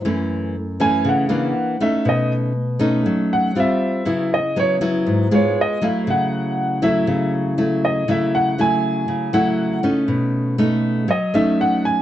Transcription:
<<
  \new Staff \with { instrumentName = "Grand piano" } { \time 4/4 \key fis \dorian \tempo 4 = 120 r4. gis''8 fis''4. e''8 | dis''8 r2 fis''8 e''4~ | e''8 dis''8 cis''8 r4 cis''8 dis''8 eis''8 | fis''4. e''4 r4 dis''8 |
e''8 fis''8 gis''4. fis''4 r8 | r2 dis''8 e''8 fis''8 gis''8 | }
  \new Staff \with { instrumentName = "Nylon-string guitar" } { \time 4/4 \key fis \dorian << { <e a cis'>4 r8 <e a cis'>4 <e ais d'>4 <a cis' dis'>8~ | <a cis' dis'>4 r8 <a cis' dis'>4. <g c' f'>4 | <fis b e'>8 r8 <fis b e'>8 <fis b e'>4 <gis b eis'>4 <fis a e'>8~ | <fis a e'>4. <fis a e'>4. <fis a e'>4 |
<fis a e'>4 <fis a e'>4. <fis a e'>4 <a cis' dis'>8~ | <a cis' dis'>4 <a cis' dis'>4 r8 <a cis' dis'>4. | } \\ { fis,2 cis4 r4 | b,2 fis4 r4 | cis2 gis,4 r4 | cis2 cis2 |
cis2 cis2 | b,2 fis2 | } >> }
>>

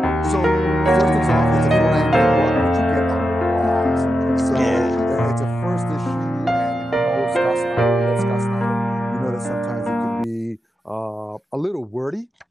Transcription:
<<
  \new Staff \with { instrumentName = "Grand piano" } { \time 3/4 \key f \phrygian \tempo 4 = 71 << { r8 bes'8 des''4 ees''8 f''8~ | f''2 r4 | \key bes \major r4. f''8 d''8 c''8 | d''2~ d''8 r8 | } \\ { r4 <ges' bes'>4. <a' c''>8~ | <a' c''>2 r4 | r2. | <g' bes'>2~ <g' bes'>8 r8 | } >> }
  \new Staff \with { instrumentName = "Grand piano" } { \time 3/4 \key f \phrygian ees,16 ees16 ges16 ees16 bes16 ees16 bes,16 ees16 ges16 ees16 bes16 ees16 | f,16 a16 c'16 a16 f'16 a16 c16 a16 c'16 a16 f'16 a16 | \key bes \major bes,8 f8 c'4 bes'8 f'8 | bes,8 g8 bes4 d'8 bes8 | }
>>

